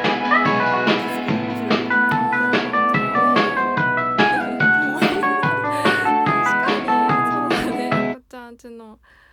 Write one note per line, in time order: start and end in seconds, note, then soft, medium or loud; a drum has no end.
0.00 0.21 E1 medium
0.00 0.24 E3 medium
0.00 0.24 G#3 medium
0.00 1.25 E4 medium
0.00 1.27 B4 medium
0.00 0.83 G#5 medium
0.00 1.26 G#5 medium
0.04 0.24 B3 medium
0.04 0.22 E4 medium
0.04 snare loud
0.04 ride medium
0.24 0.44 E3 soft
0.24 0.45 G#3 medium
0.24 0.45 B3 medium
0.24 0.45 E4 soft
0.24 ride medium
0.31 0.45 E5 loud
0.45 1.04 B1 medium
0.45 0.86 E2 loud
0.45 0.87 B2 medium
0.45 0.85 E3 medium
0.45 0.86 G#3 medium
0.45 0.87 B3 loud
0.45 0.87 E4 loud
0.45 0.59 C#5 medium
0.45 kick loud
0.45 ride medium
0.60 0.73 B4 medium
0.66 ride medium
0.74 0.88 F#4 medium
0.86 1.07 E3 medium
0.86 1.08 G#3 medium
0.86 1.07 B3 medium
0.86 1.17 E4 loud
0.86 1.06 E4 medium
0.86 snare loud
0.86 ride medium
1.07 1.27 E3 soft
1.07 1.29 G#3 soft
1.07 1.28 B3 medium
1.07 1.28 E4 medium
1.07 ride medium
1.28 1.87 A1 medium
1.28 1.49 A2 medium
1.28 1.49 E3 medium
1.28 1.49 A3 medium
1.28 1.48 B3 medium
1.28 1.47 E4 medium
1.28 kick loud
1.28 closed hi-hat medium
1.48 1.69 A3 soft
1.48 1.69 B3 soft
1.48 1.69 E4 soft
1.48 closed hi-hat medium
1.68 1.90 E3 medium
1.68 1.90 A3 medium
1.68 1.90 B3 medium
1.68 1.88 E4 medium
1.68 snare loud
1.68 closed hi-hat medium
1.89 2.51 A3 soft
1.89 2.52 B3 soft
1.89 2.52 E4 soft
1.89 2.11 B4 medium
1.89 closed hi-hat medium
2.11 2.70 E1 medium
2.11 2.32 A4 medium
2.11 kick loud
2.11 closed hi-hat medium
2.32 2.53 B4 medium
2.32 closed hi-hat medium
2.52 2.73 E3 medium
2.52 2.73 A3 medium
2.52 2.73 B3 medium
2.52 2.71 E4 medium
2.52 2.73 C#5 medium
2.52 snare loud
2.52 closed hi-hat medium
2.72 2.94 A3 soft
2.72 2.94 B3 medium
2.72 2.94 E4 soft
2.72 2.94 D5 medium
2.72 closed hi-hat medium
2.93 3.53 E1 medium
2.93 3.15 E2 medium
2.93 3.15 B2 medium
2.93 3.15 E3 medium
2.93 3.15 G#3 medium
2.93 3.14 B3 medium
2.93 3.13 E4 medium
2.93 3.14 E5 loud
2.93 kick loud
2.93 closed hi-hat medium
3.14 3.34 E3 soft
3.14 3.35 G#3 soft
3.14 3.36 B3 soft
3.14 3.35 E4 soft
3.14 3.35 D5 medium
3.14 closed hi-hat medium
3.35 3.56 E3 medium
3.35 3.56 G#3 medium
3.35 3.55 B3 medium
3.35 3.54 E4 medium
3.35 3.56 C#5 medium
3.35 snare loud
3.35 closed hi-hat medium
3.56 4.16 E3 soft
3.56 4.17 G#3 soft
3.56 4.18 B3 soft
3.56 4.18 E4 medium
3.56 3.77 C5 medium
3.56 closed hi-hat medium
3.77 4.36 B1 medium
3.77 3.97 B4 medium
3.77 kick loud
3.77 closed hi-hat medium
3.97 4.18 E5 medium
3.97 closed hi-hat medium
4.17 4.39 E3 medium
4.17 4.39 G#3 medium
4.17 4.39 B3 medium
4.17 4.37 E4 medium
4.17 4.40 G#5 loud
4.17 snare loud
4.17 closed hi-hat medium
4.39 4.59 E3 soft
4.39 4.60 G#3 soft
4.39 4.60 B3 medium
4.39 4.60 E4 medium
4.39 4.60 F5 medium
4.39 closed hi-hat medium
4.59 5.19 D2 medium
4.59 4.81 D3 medium
4.59 4.81 A3 medium
4.59 4.81 D4 medium
4.59 4.79 F#4 medium
4.59 5.19 F#5 medium
4.59 kick loud
4.59 closed hi-hat medium
4.80 5.01 A3 soft
4.80 5.02 D4 soft
4.80 5.01 F#4 soft
4.80 closed hi-hat medium
5.01 5.22 D3 medium
5.01 5.23 A3 medium
5.01 5.22 D4 medium
5.01 5.20 F#4 medium
5.01 snare loud
5.01 closed hi-hat medium
5.22 5.83 A3 soft
5.22 5.85 D4 soft
5.22 5.84 F#4 soft
5.22 5.43 C#5 medium
5.22 closed hi-hat medium
5.43 6.02 A1 medium
5.43 5.63 B4 medium
5.43 kick loud
5.43 closed hi-hat medium
5.64 5.84 D4 medium
5.64 closed hi-hat medium
5.83 6.05 D3 medium
5.83 6.05 A3 medium
5.83 6.04 D4 medium
5.83 6.05 F#4 medium
5.83 6.03 F#4 medium
5.83 snare loud
5.83 closed hi-hat medium
6.04 6.26 A3 soft
6.04 6.26 D4 soft
6.04 6.25 F#4 medium
6.04 6.25 A4 medium
6.04 closed hi-hat medium
6.26 6.47 E2 medium
6.26 6.85 E2 medium
6.26 6.47 B2 medium
6.26 6.47 E3 medium
6.26 6.47 G#3 medium
6.26 6.47 B3 medium
6.26 6.45 E4 loud
6.26 6.46 G#4 medium
6.26 kick loud
6.26 closed hi-hat medium
6.46 6.65 E3 soft
6.46 6.66 G#3 soft
6.46 6.67 B3 soft
6.46 6.67 E4 medium
6.46 6.67 B4 medium
6.46 closed hi-hat medium
6.67 6.88 E3 medium
6.67 6.88 G#3 medium
6.67 6.88 B3 medium
6.67 6.86 E4 medium
6.67 6.87 C#5 loud
6.67 snare loud
6.67 closed hi-hat medium
6.88 7.49 E3 soft
6.88 7.49 G#3 soft
6.88 7.50 B3 soft
6.88 7.51 E4 soft
6.88 7.08 A4 loud
6.88 closed hi-hat medium
7.09 7.67 B1 medium
7.09 7.48 G#4 medium
7.09 kick loud
7.09 closed hi-hat medium
7.30 closed hi-hat medium
7.49 7.71 E3 medium
7.49 7.71 G#3 medium
7.49 7.71 B3 medium
7.49 7.69 E4 medium
7.49 snare loud
7.49 closed hi-hat medium
7.70 7.91 E3 medium
7.70 7.91 G#3 soft
7.70 7.92 B3 medium
7.70 7.91 E4 medium
7.70 closed hi-hat medium
7.91 8.12 E2 medium
7.91 8.16 E2 medium
7.91 8.13 B2 medium
7.91 8.13 E3 medium
7.91 8.13 G#3 medium
7.91 8.12 B3 medium
7.91 8.11 E4 medium
7.91 8.16 E5 medium
7.91 kick loud
7.91 closed hi-hat medium
8.12 8.16 E4 soft
8.12 closed hi-hat medium